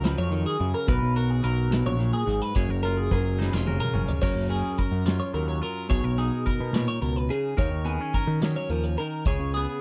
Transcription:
0.00 0.15 C#2 medium
0.00 0.31 F3 medium
0.00 1.43 F#3 medium
0.00 0.85 F4 medium
0.00 0.88 A#4 soft
0.00 0.18 B4 medium
0.04 snare loud
0.04 closed hi-hat medium
0.18 0.44 F2 medium
0.18 0.46 C#5 medium
0.31 0.59 D#3 medium
0.31 closed hi-hat medium
0.46 0.74 G#4 medium
0.60 0.73 F#2 medium
0.60 0.88 C#3 medium
0.60 closed hi-hat medium
0.74 0.88 A#4 medium
0.87 1.01 B1 loud
0.87 1.69 B2 medium
0.87 1.43 A#4 medium
0.87 1.16 B4 loud
0.87 kick loud
0.87 closed hi-hat medium
1.02 1.40 B1 medium
1.16 2.59 F#4 medium
1.16 1.30 A#4 medium
1.16 closed hi-hat medium
1.30 1.44 G#4 medium
1.43 1.82 B1 medium
1.43 3.10 F#3 medium
1.43 1.72 A#4 medium
1.43 2.56 A#4 medium
1.43 closed hi-hat medium
1.71 1.99 B2 medium
1.71 1.86 B4 medium
1.71 snare loud
1.71 closed hi-hat loud
1.86 2.11 A#1 medium
1.86 2.13 C#5 medium
1.99 2.26 A#2 medium
1.99 closed hi-hat medium
2.13 2.42 G#4 medium
2.26 2.40 G#1 loud
2.26 2.55 G#2 medium
2.26 closed hi-hat medium
2.42 2.55 B4 medium
2.55 2.68 F#1 loud
2.55 4.21 F#2 medium
2.55 2.70 G#4 medium
2.55 2.83 C#5 medium
2.55 kick loud
2.55 closed hi-hat medium
2.69 3.08 F#1 medium
2.69 3.11 A#4 medium
2.83 3.38 F4 medium
2.83 2.97 A#4 medium
2.83 closed hi-hat medium
2.97 3.11 G#4 medium
3.11 3.50 F#1 medium
3.11 5.33 F#3 medium
3.11 3.67 G#4 medium
3.11 3.39 A#4 medium
3.11 kick medium
3.11 closed hi-hat medium
3.39 3.53 D#4 medium
3.39 3.53 B4 medium
3.39 snare medium
3.52 3.78 F1 medium
3.52 4.23 F4 medium
3.52 3.80 C#5 medium
3.52 snare medium
3.66 4.22 C#3 medium
3.66 4.20 A#4 medium
3.66 high tom medium
3.80 4.08 A#4 medium
3.80 mid tom medium
3.94 4.07 F#1 medium
3.94 4.19 C#4 medium
3.94 mid tom medium
4.08 4.21 C#5 medium
4.08 floor tom medium
4.22 4.34 F#1 medium
4.22 5.89 F#2 medium
4.22 4.78 A#4 medium
4.22 4.49 C#5 medium
4.22 kick loud
4.22 crash medium
4.35 4.61 F#1 medium
4.50 5.87 C#4 medium
4.50 4.78 G#4 medium
4.50 closed hi-hat medium
4.78 5.06 A#4 medium
4.78 5.89 A#4 medium
4.78 kick medium
4.78 closed hi-hat medium
4.92 5.05 F#2 medium
5.06 5.19 F#2 medium
5.06 5.60 F4 medium
5.06 5.18 C#5 medium
5.06 snare loud
5.06 closed hi-hat medium
5.20 5.34 C#5 medium
5.34 5.60 D#2 medium
5.34 8.42 F#3 medium
5.34 5.48 A#4 medium
5.34 closed hi-hat medium
5.48 5.62 C#5 medium
5.62 5.87 F4 medium
5.62 5.89 A#4 medium
5.62 closed hi-hat medium
5.89 6.03 B1 loud
5.89 6.73 B2 medium
5.89 6.04 G#4 medium
5.89 6.18 C#5 medium
5.89 kick loud
5.89 closed hi-hat medium
6.04 6.30 B1 medium
6.04 6.45 A#4 medium
6.18 7.55 D#4 medium
6.18 6.46 G#4 medium
6.18 closed hi-hat medium
6.46 7.55 A#4 medium
6.46 6.74 A#4 medium
6.46 kick medium
6.46 closed hi-hat medium
6.60 6.73 B2 medium
6.73 7.01 A#2 medium
6.73 6.87 B2 medium
6.73 6.87 C#5 medium
6.73 snare loud
6.73 closed hi-hat medium
6.88 7.02 C#5 medium
7.02 7.28 C#2 medium
7.02 7.30 B2 medium
7.02 7.16 A#4 medium
7.02 closed hi-hat medium
7.16 7.30 B4 medium
7.30 7.56 C#3 medium
7.30 7.58 G#4 medium
7.30 closed hi-hat medium
7.57 7.70 D#2 loud
7.57 8.70 D#3 medium
7.57 8.14 A#4 medium
7.57 7.87 C#5 medium
7.57 kick loud
7.57 closed hi-hat medium
7.71 7.97 D#2 medium
7.85 8.01 B3 medium
7.85 8.14 G#4 medium
7.85 closed hi-hat medium
8.01 9.27 C#4 soft
8.14 8.42 A#4 medium
8.14 9.23 A#4 medium
8.14 kick medium
8.14 closed hi-hat medium
8.27 8.41 D#3 medium
8.41 8.55 D#3 medium
8.41 8.70 F#3 medium
8.41 8.55 C#5 medium
8.41 snare loud
8.41 closed hi-hat medium
8.56 8.70 C#5 medium
8.69 8.96 D#2 medium
8.69 8.99 F3 medium
8.69 8.84 A#4 medium
8.69 closed hi-hat medium
8.84 8.98 C#5 medium
8.98 9.27 D#3 medium
8.98 9.26 A#4 medium
8.98 closed hi-hat medium
9.25 9.39 C#2 medium
9.25 9.80 C#3 medium
9.25 9.80 G#4 medium
9.25 9.54 C#5 medium
9.25 kick loud
9.25 closed hi-hat medium
9.39 9.66 C#2 medium
9.54 9.80 B3 medium
9.54 9.80 G#4 medium
9.54 closed hi-hat medium

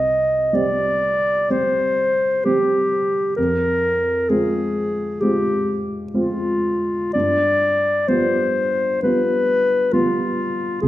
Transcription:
0.00 0.51 C2 soft
0.00 0.56 D#5 soft
0.53 1.46 G3 soft
0.53 1.46 C4 soft
0.53 1.46 G4 soft
0.53 1.52 D5 soft
1.50 2.41 G3 soft
1.50 2.41 C4 soft
1.50 2.41 G4 soft
1.50 2.46 C5 soft
2.44 3.33 G3 soft
2.44 3.34 C4 soft
2.44 3.36 G4 soft
2.44 3.34 G4 soft
3.37 4.27 F2 soft
3.37 4.31 A#4 soft
4.29 5.17 G#3 soft
4.29 5.17 C4 soft
4.29 5.17 F4 soft
4.29 5.22 G#4 soft
5.20 6.09 G#3 soft
5.20 6.09 C4 soft
5.20 6.10 F4 soft
5.20 5.85 G4 soft
6.12 7.11 G#3 soft
6.12 7.11 C4 soft
6.12 7.10 F4 soft
6.12 7.11 F4 soft
7.13 8.06 G2 soft
7.13 8.09 D5 soft
8.08 8.99 G3 soft
8.08 8.99 B3 soft
8.08 8.99 F4 soft
8.08 9.02 C5 soft
9.03 9.89 G3 soft
9.03 9.89 B3 soft
9.03 9.89 F4 soft
9.03 9.94 B4 medium
9.93 10.78 G3 soft
9.93 10.78 B3 soft
9.93 10.81 F4 soft
9.93 10.79 F4 soft
10.82 10.87 C2 soft
10.82 10.87 G#4 medium

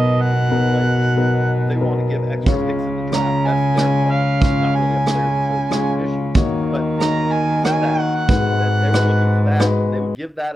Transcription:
0.00 0.45 B1 medium
0.00 0.45 B2 medium
0.00 2.42 B2 medium
0.00 0.51 F#3 medium
0.00 0.51 B3 medium
0.00 0.50 D#4 medium
0.00 0.51 A#4 medium
0.00 0.23 D#5 medium
0.21 1.83 F#5 medium
0.50 2.43 B1 soft
0.50 2.43 B2 soft
0.50 1.08 F#3 medium
0.50 1.08 B3 medium
0.50 1.08 D#4 medium
0.50 1.08 A#4 medium
1.16 1.74 F#3 medium
1.16 1.74 B3 medium
1.16 1.74 D#4 medium
1.16 1.74 A#4 medium
1.80 2.39 F#3 medium
1.80 2.39 B3 medium
1.80 2.39 D#4 medium
1.80 2.39 A#4 medium
2.46 4.38 C#2 medium
2.46 6.37 C#3 medium
2.46 4.38 C#3 medium
2.46 3.05 G#3 medium
2.46 3.04 C#4 medium
2.46 3.05 F4 medium
2.46 3.05 C#5 medium
2.46 kick medium
2.46 closed hi-hat soft
3.11 3.69 G#3 medium
3.11 3.69 C#4 medium
3.11 3.69 F4 soft
3.11 3.69 C#5 medium
3.11 3.48 A#5 medium
3.11 cross-stick medium
3.11 closed hi-hat soft
3.47 4.13 G#5 medium
3.76 4.34 G#3 medium
3.76 4.34 C#4 soft
3.76 4.34 F4 soft
3.76 4.35 C#5 medium
3.76 cross-stick medium
3.76 closed hi-hat soft
4.11 4.43 F5 medium
4.41 6.31 C#2 medium
4.41 6.31 C#3 soft
4.41 4.99 G#3 medium
4.41 4.99 C#4 medium
4.41 4.99 F4 medium
4.41 4.99 C#5 medium
4.41 4.77 F5 medium
4.41 kick medium
4.41 closed hi-hat soft
4.76 6.04 G#5 medium
5.06 5.64 G#3 medium
5.06 5.64 C#4 medium
5.06 5.64 F4 soft
5.06 5.64 C#5 medium
5.06 cross-stick medium
5.06 closed hi-hat soft
5.70 6.28 G#3 medium
5.70 6.28 C#4 medium
5.70 6.28 F4 medium
5.70 6.29 C#5 medium
5.70 cross-stick medium
5.70 closed hi-hat soft
6.34 8.25 D#2 medium
6.34 8.31 D#3 medium
6.34 8.25 D#3 medium
6.34 6.93 A#3 medium
6.34 6.93 D#4 medium
6.34 6.93 F#4 medium
6.34 6.93 C#5 medium
6.34 kick medium
6.34 closed hi-hat soft
7.00 7.57 A#3 medium
7.00 7.57 D#4 medium
7.00 7.58 F#4 medium
7.00 7.58 C#5 medium
7.00 7.33 A#5 medium
7.00 cross-stick medium
7.00 closed hi-hat soft
7.32 7.64 G#5 medium
7.63 8.21 A#3 medium
7.63 8.21 D#4 medium
7.63 8.21 F#4 medium
7.63 8.21 C#5 medium
7.63 8.01 G#5 medium
7.63 cross-stick medium
7.63 closed hi-hat soft
8.01 8.15 F#5 medium
8.15 9.59 F#5 medium
8.29 10.15 G#1 medium
8.29 10.15 G#2 medium
8.29 8.86 G#3 medium
8.29 8.86 D#4 medium
8.29 8.86 F#4 medium
8.29 8.86 B4 medium
8.29 kick medium
8.29 closed hi-hat soft
8.93 9.51 G#3 medium
8.93 9.51 D#4 medium
8.93 9.51 F#4 medium
8.93 9.51 B4 medium
8.93 cross-stick medium
8.93 closed hi-hat soft
9.59 10.15 G#3 medium
9.59 10.15 D#4 medium
9.59 10.15 F#4 medium
9.59 10.15 B4 medium
9.59 cross-stick medium
9.59 closed hi-hat soft

